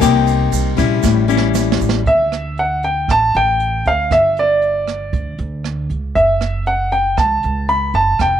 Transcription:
0.00 C2 C3 A#3 D#4 G4, kick, cross-stick, ride, shaker
0.27 ride, shaker
0.52 C2, ride, shaker
0.77 A#1 G3 C#4 E4, kick, cross-stick, ride, shaker
1.03 A1 A2, kick, snare, shaker
1.28 G3 C#4 E4, shaker
1.37 snare
1.55 snare, shaker
1.72 snare
1.81 A1, shaker
1.89 snare
2.06 D2 E5, kick, closed hi-hat
2.32 cross-stick, closed hi-hat
2.57 F#5, closed hi-hat
2.83 G5, closed hi-hat
3.08 A1 A5, kick, cross-stick, closed hi-hat
3.34 A1 G5, closed hi-hat
3.60 closed hi-hat
3.85 D2 F5, closed hi-hat
4.11 G1 E5, kick, cross-stick, closed hi-hat
4.37 D5, closed hi-hat
4.62 closed hi-hat
4.87 cross-stick, closed hi-hat
5.13 D2, kick, closed hi-hat
5.38 D2, closed hi-hat
5.64 cross-stick, closed hi-hat
5.90 C#2, closed hi-hat
6.15 F#1 E5, kick, closed hi-hat
6.41 cross-stick, closed hi-hat
6.66 F#5, closed hi-hat
6.91 G5, closed hi-hat
7.17 C#2 A5, kick, cross-stick, closed hi-hat
7.43 C#2, closed hi-hat
7.68 B5, closed hi-hat
7.94 F#1 A5, closed hi-hat
8.19 F1 G5, kick, cross-stick, closed hi-hat

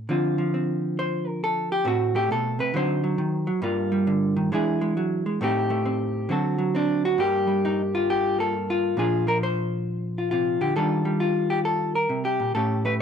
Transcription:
0.09 D3 F3 C4 F4
0.38 F3
0.54 C4
0.99 C5
1.27 A#4
1.44 A4
1.72 G4
1.85 A2 A3 C4 F#4
2.15 A3 G4
2.31 B2 A4
2.59 C3 B4
2.74 D3 F#3 C4 D#4 C5
3.04 F#3
3.18 D#3
3.47 F#3
3.62 G2 G3 A#3 F4
3.92 G3
4.07 D3
4.37 D#3
4.52 E3 G#3 D4 E4 G#4
4.81 G#3
4.97 F#3
5.26 G#3
5.41 A2 A3 C4 D#4 G4
5.70 A3
5.85 C4
6.29 D3 F#3 C4 F#4 A4
6.58 F#3
6.75 C4 D4
7.05 F#4
7.18 G2 G3 A#3 G4
7.47 G3
7.65 D#4
7.95 F4
8.10 G4
8.39 A#3 A4
8.70 F4
8.97 A#2 F3 D4 F4 G#4
9.27 F3 A#4
9.43 C5
10.18 F4
10.31 C3 F4
10.61 D3 G4
10.76 D#3 G3 D4 F4 A4
11.05 G3
11.20 F4
11.50 G4
11.65 A4
11.95 A#4
12.09 C3
12.25 G4
12.40 A#2
12.55 A2 A3 C#4 G4 A4
12.85 A3 B4

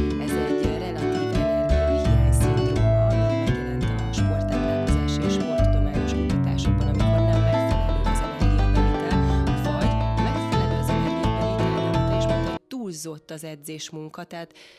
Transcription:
Already playing: D2 D3
0.10 B4
0.28 D3 A3 D4 F#4 A4
0.47 D4 F#4
0.63 A1 A2 F#4
0.98 D3 A3 D4 F#4
1.02 F#4
1.15 F#4 F#5
1.20 D4
1.32 D2 D3 E5
1.69 D2 D3 A3 D4 F#4 E5
1.87 D4 F#4
2.04 C2 A2 D5
2.40 B1 D3 A3 D4 F#4 D5
2.57 D4 F#4 F#5
2.76 A1 A2 E5
3.10 E3 A3 C4 E4 E5
3.29 C4 E4
3.46 B1 B2 C5
3.81 A1 A2 C5
3.98 F#5
4.17 G1 G2 E5
4.52 D3 G3 B3 G4 E5
4.87 D2 D3 D5
5.22 D3 G3 B3 G4 D5
5.40 B3 G4 E5
5.58 G1 G2 D5
5.94 D2 D3 G3 B3 G4
6.12 B3 G4
6.30 C2 F#2
6.65 B1 G2
6.81 F#5
6.94 C5
6.99 A1 A2 E4 E5
7.18 E4
7.33 E3 A3 C4 E4 E5
7.53 C4 E4 A4
7.69 E1 E2 A3 C5
7.89 E4
8.04 E3 A3 C4 E4 A4 C5
8.24 E4
8.40 G1 G2 B3 G4
8.58 G4 B4
8.75 D3 G3 B3 G4 A4
8.94 G4
9.10 C2 F#2 G4 A4
9.30 G4
9.47 B1 G2 B3 G4
9.64 D4 D5
9.81 A1 A2 A3 C5
10.01 E4
10.17 E3 A3 C4 E4 A4 C5
10.34 C4 E4
10.52 E1 E2 A4
10.71 E4
10.88 E3 A3 C4 E4 A4
11.05 C4 E4
11.23 A1 A2 A3 E4
11.41 E4 A4
11.58 E3 A3 C4 E4 F#4
11.77 E4
11.94 E1 E2 E4 A4
12.13 A3
12.29 E3 A3 C4 E4
12.46 A3 F#4

